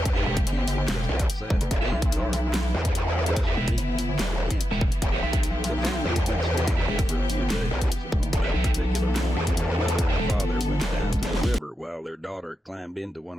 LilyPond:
<<
  \new Staff \with { instrumentName = "Distorted electric guitar" } { \time 4/4 \key e \minor \tempo 4 = 145 r16 <b g' e''>16 <b g' e''>16 r2. r16 | r16 <b g' e''>16 r2. r8 | r16 <b g' e''>16 <b g' e''>16 r2 r8 <b g' e''>16 r8 | r16 <b g' e''>16 <b g' e''>8 r2. |
r16 <b g' e''>16 <b g' e''>16 r2. r16 | r16 <b g' e''>16 <b g' e''>8 r2. | r16 <b g' e''>16 <b g' e''>16 r2. r16 | }
  \new Staff \with { instrumentName = "String section" } { \time 4/4 \key e \minor << { g'1 | e'1~ | e'1 | g'1~ |
g'1 | a'1~ | a'1 | } \\ { <e b>1~ | <e b>1~ | <e b>1~ | <e b>1~ |
<e b>1~ | <e b>1~ | <e b>1 | } >> }
  \new Staff \with { instrumentName = "Wobble bass" } { \clef bass \time 4/4 \key e \minor e,8 r2 b,,8 r4 | e,,8 r2 e,4.~ | e,8 r4. e,,8 r4. | e,,8 r2 e,4.~ |
e,8 r2 b,,8 r4 | e,,8 r2 e,4.~ | e,8 r4. e,,8 r8 e,,8 r8 | }
  \new Staff \with { instrumentName = "Wobble bass" } { \clef bass \time 4/4 \key e \minor r8 e,,8 g,,4 e,,8 r4 e,,16 fis,,16 | r8 b,,2 r4. | r8 e,,8 g,,4 r4 r16 e,,8 r16 | r8 b,,2 r4. |
r8 e,,8 g,,4 e,,8 r4 e,,16 fis,,16 | r8 b,,2 r4. | r8 e,,8 g,,4 r8 e,,8 r4 | }
  \new DrumStaff \with { instrumentName = "Drums" } \drummode { \time 4/4 <hh bd>8. <hh bd>16 hh8 hho8 <hc hh sn>8. <hh bd>16 hh8 bd16 hh16 | <hh bd>8. <hh bd>16 hh8 hho8 <hc hh sn>8. <hh bd>16 hh8. hh16 | <hh bd>8. <hh bd>16 hh8 hho8 <hc hh sn>8. <hh bd>16 hh8 bd16 hh16 | <hh bd>8. <hh bd>16 hh8 hho8 <hc hh sn>8. <hh bd>16 hh8. hh16 |
<hh bd>8. <hh bd>16 hh8 hho8 <hc hh sn>8. <hh bd>16 hh8 bd16 hh16 | <hh bd>8. <hh bd>16 hh8 hho8 <hc hh sn>8. <hh bd>16 hh8. hh16 | <hh bd>8. <hh bd>16 hh8 hho8 <hc hh sn>8. <hh bd>16 <hh sn>16 sn16 <bd sn>16 <hh sn>16 | }
>>